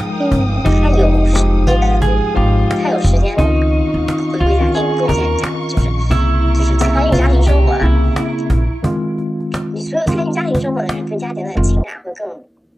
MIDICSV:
0, 0, Header, 1, 6, 480
1, 0, Start_track
1, 0, Key_signature, -4, "minor"
1, 0, Tempo, 681818
1, 463, Time_signature, 4, 2, 24, 8
1, 8338, End_track
2, 0, Start_track
2, 0, Title_t, "String section"
2, 0, Program_c, 0, 48
2, 0, Note_on_c, 0, 56, 81
2, 0, Note_on_c, 0, 77, 73
2, 0, Note_on_c, 0, 79, 73
2, 0, Note_on_c, 0, 87, 89
2, 2353, Note_off_c, 0, 56, 0
2, 2353, Note_off_c, 0, 87, 0
2, 2354, Note_off_c, 0, 79, 0
2, 2382, Note_on_c, 0, 75, 75
2, 2382, Note_on_c, 0, 85, 93
2, 4273, Note_off_c, 0, 77, 0
2, 4283, Note_off_c, 0, 75, 0
2, 4303, Note_on_c, 0, 82, 79
2, 4304, Note_on_c, 0, 76, 71
2, 6194, Note_off_c, 0, 85, 0
2, 6204, Note_off_c, 0, 76, 0
2, 6204, Note_off_c, 0, 82, 0
2, 8338, End_track
3, 0, Start_track
3, 0, Title_t, "Clean electric guitar"
3, 0, Program_c, 1, 27
3, 457, Note_on_c, 1, 63, 102
3, 1152, Note_off_c, 1, 63, 0
3, 1181, Note_on_c, 1, 65, 78
3, 1398, Note_off_c, 1, 65, 0
3, 1421, Note_on_c, 1, 68, 89
3, 1638, Note_off_c, 1, 68, 0
3, 1658, Note_on_c, 1, 65, 79
3, 2353, Note_off_c, 1, 65, 0
3, 2380, Note_on_c, 1, 63, 97
3, 3073, Note_off_c, 1, 63, 0
3, 3101, Note_on_c, 1, 65, 79
3, 3318, Note_off_c, 1, 65, 0
3, 3343, Note_on_c, 1, 68, 77
3, 3559, Note_off_c, 1, 68, 0
3, 3576, Note_on_c, 1, 70, 81
3, 3795, Note_off_c, 1, 70, 0
3, 4300, Note_on_c, 1, 64, 106
3, 4993, Note_off_c, 1, 64, 0
3, 5018, Note_on_c, 1, 65, 75
3, 5236, Note_off_c, 1, 65, 0
3, 5254, Note_on_c, 1, 67, 89
3, 5474, Note_off_c, 1, 67, 0
3, 5509, Note_on_c, 1, 64, 81
3, 6198, Note_off_c, 1, 64, 0
3, 8338, End_track
4, 0, Start_track
4, 0, Title_t, "Tine electric piano"
4, 0, Program_c, 2, 4
4, 0, Note_on_c, 2, 53, 98
4, 0, Note_on_c, 2, 56, 85
4, 0, Note_on_c, 2, 63, 93
4, 0, Note_on_c, 2, 79, 117
4, 397, Note_off_c, 2, 53, 0
4, 400, Note_off_c, 2, 56, 0
4, 402, Note_off_c, 2, 63, 0
4, 405, Note_off_c, 2, 79, 0
4, 454, Note_on_c, 2, 53, 96
4, 459, Note_on_c, 2, 56, 87
4, 464, Note_on_c, 2, 63, 85
4, 469, Note_on_c, 2, 67, 108
4, 910, Note_off_c, 2, 53, 0
4, 912, Note_off_c, 2, 56, 0
4, 915, Note_off_c, 2, 63, 0
4, 918, Note_off_c, 2, 67, 0
4, 938, Note_on_c, 2, 53, 97
4, 943, Note_on_c, 2, 56, 86
4, 948, Note_on_c, 2, 63, 84
4, 954, Note_on_c, 2, 67, 96
4, 1618, Note_off_c, 2, 53, 0
4, 1620, Note_off_c, 2, 56, 0
4, 1623, Note_off_c, 2, 63, 0
4, 1626, Note_off_c, 2, 67, 0
4, 1651, Note_on_c, 2, 53, 91
4, 1656, Note_on_c, 2, 56, 88
4, 1662, Note_on_c, 2, 63, 89
4, 1667, Note_on_c, 2, 67, 106
4, 2227, Note_off_c, 2, 53, 0
4, 2230, Note_off_c, 2, 56, 0
4, 2233, Note_off_c, 2, 63, 0
4, 2236, Note_off_c, 2, 67, 0
4, 2371, Note_on_c, 2, 51, 96
4, 2376, Note_on_c, 2, 60, 86
4, 2382, Note_on_c, 2, 61, 86
4, 2388, Note_on_c, 2, 65, 106
4, 3163, Note_off_c, 2, 51, 0
4, 3166, Note_off_c, 2, 60, 0
4, 3169, Note_off_c, 2, 61, 0
4, 3172, Note_off_c, 2, 65, 0
4, 3237, Note_on_c, 2, 51, 102
4, 3242, Note_on_c, 2, 60, 87
4, 3248, Note_on_c, 2, 61, 88
4, 3254, Note_on_c, 2, 65, 111
4, 4230, Note_off_c, 2, 51, 0
4, 4233, Note_off_c, 2, 60, 0
4, 4236, Note_off_c, 2, 61, 0
4, 4239, Note_off_c, 2, 65, 0
4, 4295, Note_on_c, 2, 49, 92
4, 4300, Note_on_c, 2, 58, 89
4, 4306, Note_on_c, 2, 60, 87
4, 4311, Note_on_c, 2, 64, 105
4, 4750, Note_off_c, 2, 49, 0
4, 4753, Note_off_c, 2, 58, 0
4, 4756, Note_off_c, 2, 60, 0
4, 4758, Note_off_c, 2, 64, 0
4, 4786, Note_on_c, 2, 49, 97
4, 4791, Note_on_c, 2, 58, 86
4, 4796, Note_on_c, 2, 60, 95
4, 4802, Note_on_c, 2, 76, 108
4, 5462, Note_off_c, 2, 49, 0
4, 5464, Note_off_c, 2, 58, 0
4, 5466, Note_off_c, 2, 60, 0
4, 5470, Note_off_c, 2, 76, 0
4, 5497, Note_on_c, 2, 49, 94
4, 5503, Note_on_c, 2, 58, 99
4, 5508, Note_on_c, 2, 60, 89
4, 5514, Note_on_c, 2, 64, 113
4, 6070, Note_off_c, 2, 49, 0
4, 6073, Note_off_c, 2, 58, 0
4, 6076, Note_off_c, 2, 60, 0
4, 6079, Note_off_c, 2, 64, 0
4, 6214, Note_on_c, 2, 51, 93
4, 6219, Note_on_c, 2, 56, 82
4, 6225, Note_on_c, 2, 60, 84
4, 6231, Note_on_c, 2, 65, 100
4, 7005, Note_off_c, 2, 51, 0
4, 7007, Note_off_c, 2, 56, 0
4, 7010, Note_off_c, 2, 60, 0
4, 7013, Note_off_c, 2, 65, 0
4, 7083, Note_on_c, 2, 51, 96
4, 7090, Note_on_c, 2, 56, 82
4, 7095, Note_on_c, 2, 60, 94
4, 7100, Note_on_c, 2, 65, 112
4, 8074, Note_off_c, 2, 51, 0
4, 8077, Note_off_c, 2, 56, 0
4, 8079, Note_off_c, 2, 60, 0
4, 8082, Note_off_c, 2, 65, 0
4, 8133, Note_on_c, 2, 51, 89
4, 8139, Note_on_c, 2, 56, 84
4, 8144, Note_on_c, 2, 60, 80
4, 8150, Note_on_c, 2, 65, 101
4, 8338, Note_off_c, 2, 51, 0
4, 8338, Note_off_c, 2, 56, 0
4, 8338, Note_off_c, 2, 60, 0
4, 8338, Note_off_c, 2, 65, 0
4, 8338, End_track
5, 0, Start_track
5, 0, Title_t, "Upright bass"
5, 0, Program_c, 3, 32
5, 222, Note_on_c, 3, 31, 91
5, 403, Note_off_c, 3, 31, 0
5, 463, Note_on_c, 3, 29, 106
5, 1175, Note_off_c, 3, 29, 0
5, 1175, Note_on_c, 3, 32, 90
5, 1540, Note_off_c, 3, 32, 0
5, 1664, Note_on_c, 3, 32, 94
5, 1844, Note_off_c, 3, 32, 0
5, 2143, Note_on_c, 3, 29, 107
5, 2257, Note_off_c, 3, 29, 0
5, 2384, Note_on_c, 3, 37, 110
5, 2678, Note_off_c, 3, 37, 0
5, 2773, Note_on_c, 3, 39, 92
5, 2840, Note_off_c, 3, 39, 0
5, 3102, Note_on_c, 3, 37, 96
5, 3283, Note_off_c, 3, 37, 0
5, 3583, Note_on_c, 3, 39, 95
5, 3764, Note_off_c, 3, 39, 0
5, 4064, Note_on_c, 3, 34, 88
5, 4304, Note_off_c, 3, 34, 0
5, 4304, Note_on_c, 3, 36, 115
5, 4995, Note_off_c, 3, 36, 0
5, 5015, Note_on_c, 3, 36, 99
5, 5379, Note_off_c, 3, 36, 0
5, 5503, Note_on_c, 3, 36, 91
5, 5683, Note_off_c, 3, 36, 0
5, 5983, Note_on_c, 3, 34, 92
5, 6097, Note_off_c, 3, 34, 0
5, 8143, Note_on_c, 3, 29, 102
5, 8338, Note_off_c, 3, 29, 0
5, 8338, End_track
6, 0, Start_track
6, 0, Title_t, "Cajon"
6, 222, Note_on_c, 9, 36, 91
6, 293, Note_off_c, 9, 36, 0
6, 463, Note_on_c, 9, 36, 117
6, 534, Note_off_c, 9, 36, 0
6, 703, Note_on_c, 9, 38, 42
6, 773, Note_off_c, 9, 38, 0
6, 954, Note_on_c, 9, 38, 120
6, 1024, Note_off_c, 9, 38, 0
6, 1175, Note_on_c, 9, 36, 93
6, 1245, Note_off_c, 9, 36, 0
6, 1420, Note_on_c, 9, 36, 97
6, 1491, Note_off_c, 9, 36, 0
6, 1666, Note_on_c, 9, 38, 42
6, 1736, Note_off_c, 9, 38, 0
6, 1823, Note_on_c, 9, 38, 41
6, 1893, Note_off_c, 9, 38, 0
6, 1905, Note_on_c, 9, 38, 125
6, 1976, Note_off_c, 9, 38, 0
6, 2143, Note_on_c, 9, 36, 91
6, 2214, Note_off_c, 9, 36, 0
6, 2384, Note_on_c, 9, 36, 116
6, 2454, Note_off_c, 9, 36, 0
6, 2623, Note_on_c, 9, 38, 44
6, 2694, Note_off_c, 9, 38, 0
6, 2875, Note_on_c, 9, 38, 120
6, 2945, Note_off_c, 9, 38, 0
6, 3106, Note_on_c, 9, 38, 46
6, 3176, Note_off_c, 9, 38, 0
6, 3345, Note_on_c, 9, 38, 50
6, 3415, Note_off_c, 9, 38, 0
6, 3583, Note_on_c, 9, 36, 93
6, 3654, Note_off_c, 9, 36, 0
6, 3744, Note_on_c, 9, 38, 43
6, 3815, Note_off_c, 9, 38, 0
6, 3827, Note_on_c, 9, 38, 121
6, 3897, Note_off_c, 9, 38, 0
6, 4063, Note_on_c, 9, 36, 90
6, 4134, Note_off_c, 9, 36, 0
6, 4304, Note_on_c, 9, 36, 113
6, 4374, Note_off_c, 9, 36, 0
6, 4544, Note_on_c, 9, 38, 41
6, 4615, Note_off_c, 9, 38, 0
6, 4699, Note_on_c, 9, 38, 34
6, 4769, Note_off_c, 9, 38, 0
6, 4795, Note_on_c, 9, 38, 118
6, 4865, Note_off_c, 9, 38, 0
6, 5015, Note_on_c, 9, 36, 89
6, 5085, Note_off_c, 9, 36, 0
6, 5260, Note_on_c, 9, 36, 98
6, 5331, Note_off_c, 9, 36, 0
6, 5506, Note_on_c, 9, 38, 41
6, 5576, Note_off_c, 9, 38, 0
6, 5664, Note_on_c, 9, 38, 41
6, 5734, Note_off_c, 9, 38, 0
6, 5746, Note_on_c, 9, 38, 123
6, 5817, Note_off_c, 9, 38, 0
6, 5983, Note_on_c, 9, 36, 91
6, 6054, Note_off_c, 9, 36, 0
6, 6224, Note_on_c, 9, 36, 107
6, 6295, Note_off_c, 9, 36, 0
6, 6464, Note_on_c, 9, 38, 41
6, 6535, Note_off_c, 9, 38, 0
6, 6619, Note_on_c, 9, 38, 31
6, 6690, Note_off_c, 9, 38, 0
6, 6716, Note_on_c, 9, 38, 116
6, 6786, Note_off_c, 9, 38, 0
6, 6947, Note_on_c, 9, 38, 44
6, 7017, Note_off_c, 9, 38, 0
6, 7092, Note_on_c, 9, 36, 94
6, 7162, Note_off_c, 9, 36, 0
6, 7186, Note_on_c, 9, 38, 48
6, 7256, Note_off_c, 9, 38, 0
6, 7424, Note_on_c, 9, 36, 89
6, 7495, Note_off_c, 9, 36, 0
6, 7667, Note_on_c, 9, 38, 117
6, 7738, Note_off_c, 9, 38, 0
6, 7908, Note_on_c, 9, 38, 38
6, 7978, Note_off_c, 9, 38, 0
6, 8146, Note_on_c, 9, 38, 53
6, 8216, Note_off_c, 9, 38, 0
6, 8338, End_track
0, 0, End_of_file